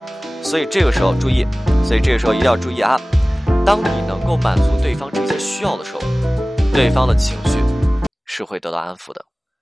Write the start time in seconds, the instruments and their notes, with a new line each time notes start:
Already playing: upright piano E3 G3 B3 E4
0.07 ride
0.22 upright piano B3 E4, ride
0.45 upright piano D4 G4
0.60 upright piano E4 A4
0.80 upright piano E4 B4, kick, ride
0.95 upright bass B1, upright piano F#3 A#3 C#4 D#4, cross-stick, hi-hat pedal, ride
1.31 upright bass G#1, kick
1.52 ride
1.66 upright bass A#1, upright piano F3 A3 C4 D4, kick, ride
2.04 kick
2.23 upright piano F3 A3 C4 E4, ride
2.40 upright bass F2, cross-stick, hi-hat pedal, ride
2.98 ride
3.13 upright bass D2, kick, ride
3.47 upright piano F3 A3 C4 F4, kick
3.70 ride
3.82 upright bass G1, upright piano F3 A3 B3 G5, cross-stick, hi-hat pedal, ride
3.86 upright piano E4
4.20 upright bass B1, upright piano E5
4.42 ride
4.56 upright bass C2, upright piano G3 B3 D4 E4, kick, ride, maracas
4.78 maracas
4.93 low conga, maracas
5.13 upright piano G3 B3 D4 G4, ride, maracas
5.29 cross-stick, hi-hat pedal, ride, maracas
5.50 maracas
5.64 cross-stick, high conga, low conga, maracas
5.86 ride, maracas
6.00 upright bass B1, upright piano G4 C5, ride, maracas
6.22 upright piano E4 B4, maracas
6.37 upright piano E4 A4, high conga, maracas
6.58 upright piano D4 G4, kick, ride, high conga, maracas
6.72 upright bass B1, upright piano F#3 A#3 C#4 D4, cross-stick, hi-hat pedal, ride, maracas
6.82 upright piano D#4
6.96 maracas
7.10 upright bass G#1, kick, low conga, maracas
7.31 ride, maracas
7.45 upright bass A#1, upright piano F3 A3 C4 D4, kick, ride, maracas
7.68 maracas
7.83 kick, low conga, maracas
8.02 upright piano F3 A3